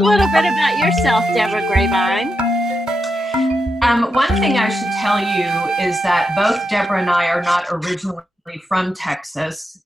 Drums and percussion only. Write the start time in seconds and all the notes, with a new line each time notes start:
0.19 calabash thump
0.35 calabash click
0.82 calabash click
0.98 calabash thump
1.13 calabash click
1.75 calabash thump, calabash click
1.92 calabash click
2.08 calabash click
2.39 calabash click
2.88 calabash click
3.34 calabash click
3.51 calabash thump
3.66 calabash thump
3.82 calabash thump
3.97 calabash click
4.15 calabash click
4.30 calabash thump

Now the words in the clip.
little bit about yourself deborah grabine um, one thing i should tell you is that both deborah and i are not originally from texas